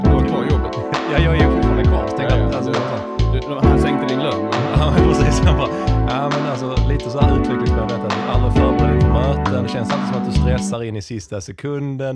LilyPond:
<<
  \new Staff \with { instrumentName = "Ambient pad" } { \time 4/4 \key d \mixolydian \tempo 4 = 67 <fis' d'' a'' c'''>1~ | <fis' d'' a'' c'''>1 | <g fis'' a'' b''>1 | }
  \new Staff \with { instrumentName = "Electric grand piano" } { \time 4/4 \key d \mixolydian <a c' e' fis'>4. <a c' e' fis'>16 r2 r16 | <a c' e' fis'>4. <a c' e' fis'>2~ <a c' e' fis'>8 | <a b d' fis'>4. <a b d' fis'>16 r2 r16 | }
  \new Staff \with { instrumentName = "Fingered electric bass" } { \clef bass \time 4/4 \key d \mixolydian d,16 r4 d,16 r16 a,,16 r8 a,,16 r8. a,,16 r16 | d,16 r4 d,16 r16 a,,16 r8 a,,16 r8. a,,16 r16 | g,,16 r4 g,,16 r16 d,8. g,16 r8. d,16 r16 | }
  \new DrumStaff \with { instrumentName = "Drums" } \drummode { \time 4/4 <hh bd>16 hh16 <hh bd>16 hh16 <hc hh>16 hh16 <hh bd>16 hh16 <hh bd>16 hh16 hh16 hh16 <hc hh>16 hh16 hh16 hh16 | <hh bd>16 hh16 hh16 hh16 <hc hh>16 hh16 <hh bd>16 hh16 <hh bd>16 hh16 hh16 hh16 <hc hh>16 hh16 hh16 hh16 | <hh bd>16 hh16 <hh bd>16 hh16 <hc hh>16 hh16 <hh bd>16 hh16 <hh bd>16 hh16 hh16 hh16 <hc hh>16 hh16 hh16 hh16 | }
>>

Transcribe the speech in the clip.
jag du har kvar det. jobbet. Ja, jag är ju fortfarande kvar. Ja, att, ja, alltså, någonstans. Du, han sänkte din lön men... Ja, men precis. Han bara, ja men alltså lite så här utvecklingsmöjlighet att du aldrig förbereder inför möten. Det känns alltid som att du stressar in i sista sekunden.